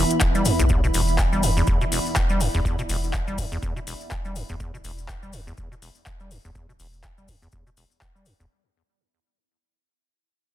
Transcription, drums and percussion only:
0.10 closed hi-hat soft
0.10 cabasa soft
0.21 kick loud
0.21 clap loud
0.21 closed hi-hat medium
0.21 cabasa medium
0.35 closed hi-hat soft
0.35 cabasa soft
0.45 mid tom medium
0.45 open hi-hat medium
0.45 cabasa medium
0.59 closed hi-hat soft
0.59 cabasa soft
0.69 kick loud
0.69 cabasa soft
0.84 cabasa soft
0.94 open hi-hat loud
0.94 cabasa medium
1.08 cabasa soft
1.19 kick loud
1.19 clap loud
1.19 cabasa medium
1.33 cabasa soft
1.43 open hi-hat medium
1.43 cabasa medium
1.57 cabasa soft
1.67 kick loud
1.67 cabasa soft
1.81 cabasa soft
1.92 open hi-hat loud
1.92 cabasa medium
2.06 cabasa soft
2.16 kick loud
2.16 clap loud
2.16 cabasa medium
2.29 cabasa soft
2.41 open hi-hat medium
2.41 cabasa medium
2.54 cabasa soft
2.65 kick loud
2.65 cabasa soft
2.79 cabasa soft
2.89 open hi-hat medium
2.89 cabasa medium
3.04 cabasa soft
3.14 kick loud
3.14 clap loud
3.14 cabasa soft
3.28 cabasa soft
3.38 kick medium
3.38 open hi-hat medium
3.38 cabasa medium
3.52 cabasa soft
3.63 kick loud
3.63 cabasa soft
3.77 cabasa soft
3.87 open hi-hat loud
3.87 cabasa medium
4.00 cabasa soft
4.11 kick loud
4.11 clap loud
4.11 cabasa soft
4.25 cabasa soft
4.36 open hi-hat medium
4.36 cabasa medium
4.49 cabasa soft
4.60 kick loud
4.60 cabasa soft
4.75 cabasa soft
4.84 open hi-hat medium
4.84 cabasa medium
4.98 cabasa soft
5.09 kick loud
5.09 clap loud
5.09 cabasa soft
5.23 cabasa soft
5.33 open hi-hat medium
5.33 cabasa medium
5.48 cabasa soft
5.58 kick loud
5.58 cabasa soft
5.72 cabasa soft
5.82 open hi-hat medium
5.82 cabasa medium
5.95 cabasa soft
6.06 kick loud
6.06 clap loud
6.06 cabasa soft
6.20 cabasa soft
6.31 open hi-hat medium
6.31 cabasa medium
6.45 cabasa soft
6.55 kick loud
6.55 cabasa soft
6.70 cabasa soft
6.80 open hi-hat medium
6.80 cabasa medium
6.93 cabasa soft
7.03 kick loud
7.03 clap loud
7.03 cabasa soft
7.18 cabasa soft
7.28 kick medium
7.28 open hi-hat medium
7.28 cabasa medium
7.42 cabasa soft
7.52 kick loud
7.52 cabasa soft
7.67 cabasa soft
7.77 open hi-hat medium
7.77 cabasa medium
7.91 cabasa soft
8.01 kick loud
8.01 clap loud
8.01 cabasa medium
8.16 cabasa soft
8.26 open hi-hat medium
8.26 cabasa medium
8.40 cabasa soft

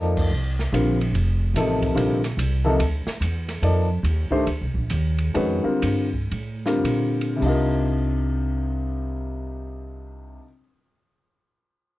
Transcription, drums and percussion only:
0.17 kick medium
0.17 crash medium
0.59 snare soft
0.74 hi-hat pedal medium
0.74 ride medium
1.01 ride soft
1.15 ride soft
1.56 hi-hat pedal medium
1.56 ride medium
1.82 kick medium
1.82 ride soft
1.97 ride medium
2.24 snare soft
2.24 ride soft
2.39 hi-hat pedal medium
2.39 ride medium
2.80 ride medium
3.07 snare medium
3.22 hi-hat pedal soft
3.22 ride medium
3.48 snare soft
3.48 ride soft
3.63 ride soft
4.05 hi-hat pedal medium
4.05 ride medium
4.31 kick medium
4.47 ride soft
4.74 kick soft
4.90 hi-hat pedal medium
4.90 ride medium
5.18 ride soft
5.35 ride medium
5.82 hi-hat pedal medium
5.82 ride medium
6.14 kick soft
6.31 ride soft
6.66 snare soft
6.85 hi-hat pedal soft
6.85 ride medium
7.21 ride soft
7.42 kick soft
7.42 crash medium

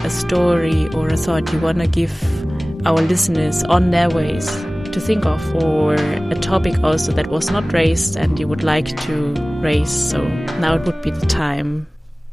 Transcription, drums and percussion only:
0.35 closed hi-hat medium
0.72 kick loud
0.72 closed hi-hat medium
0.92 closed hi-hat soft
1.10 kick medium
1.10 closed hi-hat medium
1.47 clap loud
1.47 closed hi-hat medium
1.85 kick loud
1.85 closed hi-hat medium
2.22 kick loud
2.22 closed hi-hat medium
2.60 closed hi-hat medium
2.98 clap loud
2.98 closed hi-hat medium
3.35 closed hi-hat medium
3.72 kick loud
3.72 closed hi-hat medium
4.10 closed hi-hat medium
4.48 clap loud
4.48 closed hi-hat medium
4.85 closed hi-hat medium
5.23 kick loud
5.23 closed hi-hat medium
5.60 closed hi-hat medium
5.98 clap loud
5.98 closed hi-hat medium
6.36 closed hi-hat medium
6.55 kick medium
6.73 kick loud
6.73 closed hi-hat medium
6.93 closed hi-hat soft
7.10 kick medium
7.10 closed hi-hat medium
7.48 clap loud
7.48 closed hi-hat medium
7.85 kick loud
7.85 closed hi-hat medium
8.23 kick loud
8.23 closed hi-hat medium
8.61 closed hi-hat medium
8.98 clap loud
8.98 closed hi-hat medium
9.36 closed hi-hat medium
9.73 kick loud
9.73 closed hi-hat medium
10.11 closed hi-hat medium
10.49 clap loud
10.49 closed hi-hat medium
10.86 closed hi-hat medium
11.23 kick loud
11.23 closed hi-hat medium

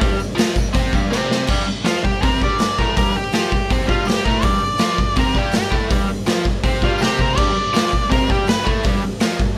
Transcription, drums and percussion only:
0.01 kick loud
0.01 open hi-hat medium
0.01 tambourine soft
0.20 tambourine medium
0.38 snare loud
0.38 open hi-hat medium
0.38 tambourine loud
0.56 kick medium
0.56 tambourine medium
0.73 kick loud
0.73 open hi-hat medium
0.73 tambourine medium
0.93 kick medium
0.93 tambourine medium
1.12 snare medium
1.12 tambourine loud
1.31 snare medium
1.47 kick loud
1.47 crash loud
1.85 snare loud
1.85 open hi-hat medium
1.85 tambourine medium
2.05 kick medium
2.23 kick loud
2.23 open hi-hat medium
2.42 kick medium
2.59 snare loud
2.59 open hi-hat medium
2.59 tambourine medium
2.79 kick medium
2.96 kick loud
2.96 open hi-hat medium
3.32 snare loud
3.32 open hi-hat medium
3.32 tambourine medium
3.52 kick medium
3.70 kick loud
3.70 open hi-hat medium
3.89 kick medium
4.05 open hi-hat medium
4.05 tambourine loud
4.10 snare loud
4.26 kick medium
4.42 kick loud
4.42 open hi-hat medium
4.78 snare loud
4.78 open hi-hat medium
4.78 tambourine loud
4.98 kick medium
5.16 kick loud
5.16 open hi-hat medium
5.35 kick medium
5.52 snare loud
5.52 open hi-hat medium
5.52 tambourine medium
5.72 kick medium
5.91 kick loud
5.91 open hi-hat medium
6.26 snare loud
6.26 open hi-hat medium
6.26 tambourine medium
6.45 kick medium
6.64 kick loud
6.64 open hi-hat medium
6.82 kick medium
6.98 open hi-hat medium
6.98 tambourine medium
7.03 snare loud
7.19 kick medium
7.38 kick loud
7.38 crash loud
7.74 snare loud
7.74 open hi-hat medium
7.74 tambourine loud
7.93 kick medium
8.12 kick loud
8.12 open hi-hat medium
8.30 kick medium
8.47 snare loud
8.47 open hi-hat medium
8.47 tambourine medium
8.67 kick medium
8.83 kick loud
8.83 open hi-hat medium
9.20 snare loud
9.20 open hi-hat medium
9.20 tambourine medium
9.40 kick medium

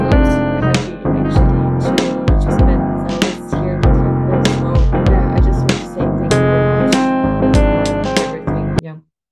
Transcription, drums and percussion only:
0.12 kick loud
0.74 snare loud
0.74 snare medium
1.36 kick loud
1.98 snare loud
2.28 kick loud
2.59 kick loud
3.09 snare soft
3.22 snare loud
3.22 snare medium
3.83 kick loud
4.45 snare loud
4.75 kick medium
4.75 snare soft
5.07 kick loud
5.38 kick medium
5.69 snare loud
5.69 snare medium
6.31 closed hi-hat medium
6.92 snare loud
6.92 closed hi-hat medium
7.54 kick loud
7.54 closed hi-hat medium
7.86 closed hi-hat medium
8.04 snare soft
8.17 snare loud
8.17 snare medium
8.17 closed hi-hat medium

